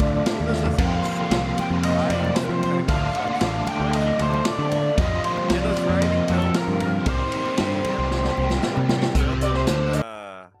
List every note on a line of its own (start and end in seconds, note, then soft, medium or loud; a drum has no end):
0.00 0.20 D2 medium
0.00 0.76 D3 medium
0.00 0.77 A3 medium
0.00 0.78 D4 loud
0.00 0.82 F4 loud
0.00 0.23 D5 medium
0.00 kick medium
0.00 ride medium
0.26 snare loud
0.26 ride medium
0.40 0.70 D#2 medium
0.52 snare medium
0.65 floor tom medium
0.78 0.99 F2 medium
0.78 2.86 F2 medium
0.78 2.87 C3 medium
0.78 2.87 F3 medium
0.78 2.88 A#3 medium
0.78 2.88 C4 medium
0.78 0.86 F5 loud
0.78 kick loud
0.78 crash medium
0.78 ride medium
0.82 2.91 F4 loud
0.82 0.93 G5 medium
0.95 1.58 F5 medium
1.05 ride medium
1.19 high conga medium
1.31 1.51 C2 medium
1.31 snare loud
1.31 ride medium
1.58 1.66 G5 loud
1.58 ride medium
1.58 high conga medium
1.58 low conga medium
1.70 2.01 F2 medium
1.83 2.11 D#5 loud
1.83 ride medium
1.97 snare soft
2.10 2.30 F2 medium
2.10 2.35 D5 medium
2.10 ride medium
2.10 high conga medium
2.25 low conga medium
2.36 2.42 C5 medium
2.36 snare loud
2.36 ride medium
2.42 2.50 A#4 medium
2.49 2.79 F3 medium
2.49 2.74 C5 medium
2.63 ride medium
2.63 high conga medium
2.63 low conga medium
2.88 3.09 D2 medium
2.88 4.96 D3 medium
2.88 4.96 A3 medium
2.88 4.97 D4 loud
2.88 4.97 F4 loud
2.88 3.67 F5 loud
2.88 kick loud
2.88 ride medium
3.15 ride medium
3.28 high conga medium
3.41 3.61 A1 medium
3.41 snare loud
3.41 ride medium
3.67 3.94 G5 loud
3.67 ride medium
3.67 high conga medium
3.67 low conga medium
3.80 4.10 D2 medium
3.93 4.20 D#5 medium
3.93 ride medium
4.19 4.40 D2 medium
4.19 4.47 C5 medium
4.19 ride medium
4.19 high conga medium
4.34 low conga medium
4.45 4.99 D5 medium
4.45 snare loud
4.45 ride medium
4.58 4.89 D3 medium
4.71 ride medium
4.71 high conga medium
4.71 low conga medium
4.98 5.18 F2 medium
4.98 7.05 F2 medium
4.98 7.05 C3 medium
4.98 7.06 F3 medium
4.98 7.07 A#3 medium
4.98 7.09 C4 loud
4.98 5.24 D#5 medium
4.98 kick loud
4.98 ride medium
5.02 7.07 F4 loud
5.24 5.48 C5 medium
5.24 ride medium
5.37 high conga medium
5.49 5.70 C2 medium
5.49 6.03 D5 medium
5.49 snare loud
5.49 ride loud
5.77 ride medium
5.77 high conga medium
5.89 6.20 F2 medium
6.02 6.29 D#5 medium
6.02 ride medium
6.28 6.49 F2 medium
6.28 6.55 A4 medium
6.28 ride medium
6.28 high conga medium
6.42 low conga medium
6.54 6.81 A#4 medium
6.54 snare loud
6.54 ride medium
6.68 6.98 G2 medium
6.80 7.08 A#4 medium
6.80 ride medium
6.80 high conga medium
6.80 low conga medium
7.06 7.27 C2 medium
7.06 9.14 C3 medium
7.06 9.15 D#3 medium
7.06 9.15 G3 loud
7.06 9.15 C4 loud
7.06 9.16 G4 medium
7.06 8.60 C5 medium
7.06 kick loud
7.06 ride medium
7.32 ride medium
7.45 high conga medium
7.58 7.80 G2 medium
7.58 snare loud
7.58 ride medium
7.84 ride medium
7.84 high conga medium
7.84 low conga medium
7.99 8.29 C2 medium
8.11 snare medium
8.24 snare medium
8.37 8.58 C2 medium
8.37 high conga medium
8.50 snare medium
8.50 low conga medium
8.63 snare medium
8.77 9.07 C3 medium
8.77 high conga medium
8.89 snare medium
8.89 high conga medium
8.89 low conga medium
9.02 snare medium
9.15 9.64 C2 medium
9.15 9.67 C3 medium
9.15 9.67 C4 loud
9.15 kick medium
9.15 closed hi-hat medium
9.41 9.55 D5 medium
9.41 closed hi-hat medium
9.54 9.95 C5 medium
9.54 snare soft
9.67 10.02 D2 medium
9.67 10.02 D3 medium
9.67 10.02 D4 medium
9.67 snare loud
9.67 closed hi-hat medium
9.93 10.02 D#5 medium
9.93 closed hi-hat medium